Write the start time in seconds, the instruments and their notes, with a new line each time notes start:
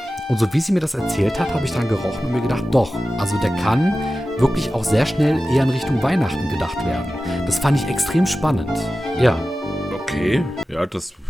0.07 violin G5
0.98 tuba A1, hammered dulcimer A3 C#4 E4, accordion F5, violin F5
1.11 accordion E5, violin E5
1.24 violin E5, accordion E5
1.35 hammered dulcimer A3 C#4 E4, accordion G5, violin G5 A5
1.46 tuba E2, violin F5, accordion F5
1.57 violin E5
1.63 accordion E5
1.70 hammered dulcimer A3 C#4 G4, violin D5, accordion D5
1.84 accordion E5
1.91 tuba G1, accordion D5
1.96 hammered dulcimer A#3 D4 G4, accordion E5
2.04 accordion D5
2.13 accordion E5
2.20 accordion D5
2.29 hammered dulcimer G4, accordion E5
2.33 hammered dulcimer A#3 D4
2.40 tuba A1, accordion D5
2.70 hammered dulcimer A#3 D4 G4
2.92 tuba A#1, hammered dulcimer A#3 D4 F4, accordion E5, violin E5
3.04 accordion F5, violin F5
3.19 violin A5
3.30 hammered dulcimer A#3 D4 F4, violin A#5
3.40 tuba F2
3.53 accordion A5, violin A5
3.63 hammered dulcimer D4 F4, accordion G5, violin G5
3.68 hammered dulcimer A#3
3.89 tuba D2, hammered dulcimer A3 D4 F4
4.16 violin F5
4.25 hammered dulcimer A3 D4 F4, accordion E5, violin E5
4.37 tuba A#1, accordion D5, violin D5
4.62 hammered dulcimer A3 D4 F4
4.84 tuba A1, hammered dulcimer A3 C#4 E4, accordion F5, violin F5
5.01 violin E5
5.09 accordion E5, violin E5
5.20 hammered dulcimer A3 C#4, accordion G5
5.24 hammered dulcimer E4, violin G5
5.33 tuba E2, accordion A5
5.38 violin A5
5.48 violin A#5
5.59 hammered dulcimer A3 C#4 E4, violin A5
5.81 tuba G1, hammered dulcimer A#3 D4 G4, accordion G5
5.85 violin G5, accordion A5
5.96 violin F5, accordion G5
6.06 accordion G5, violin G5
6.16 hammered dulcimer A#3 D4 G4
6.29 tuba D2, accordion A5, violin A5
6.53 hammered dulcimer A#3 D4 G4, accordion A#5
6.57 violin A#5
6.76 tuba A#1, hammered dulcimer A#3 D4 F4, accordion F5
6.81 violin F5
6.88 accordion E5
6.93 accordion D5, violin E5
7.02 accordion E5, violin E5
7.09 violin D5
7.13 hammered dulcimer A#3 D4 G4, accordion E5
7.19 violin E5
7.25 tuba F2
7.47 hammered dulcimer A#3 D4 F4, violin F5
7.53 accordion F5
7.63 violin G5, accordion G5
7.71 tuba G1, hammered dulcimer A#3 D4 G4
8.09 hammered dulcimer A#3 D4 G4
8.21 tuba G1
8.44 tuba A1, hammered dulcimer A#3 D4 G4
8.67 tuba A1, hammered dulcimer C#4 E4 A4, violin F5, accordion F5
8.80 violin E5, accordion E5
8.89 violin E5 F5
9.02 hammered dulcimer C#4 E4 A4, violin G5, accordion G5
9.06 violin F5 G5
9.13 tuba E2, violin F5
9.18 accordion F5
9.25 violin E5, accordion F5
9.30 accordion E5
9.37 hammered dulcimer C#4 E4 A4, violin D5, accordion D5
9.62 tuba G1, hammered dulcimer D4 G4 A#4
9.99 hammered dulcimer D4 G4 A#4
10.11 tuba D2
10.34 hammered dulcimer D4 G4 A#4
10.56 tuba A#1, hammered dulcimer D4 F4 A#4, violin E5, accordion E5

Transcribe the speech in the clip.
Und so wie sie mir das erzählt hat, habe ich dran gerochen und mir gedacht, doch, also der kann wirklich auch sehr schnell eher in Richtung Weihnachten gedacht werden. Das fand ich extrem spannend. Ja. Okay. Ja, das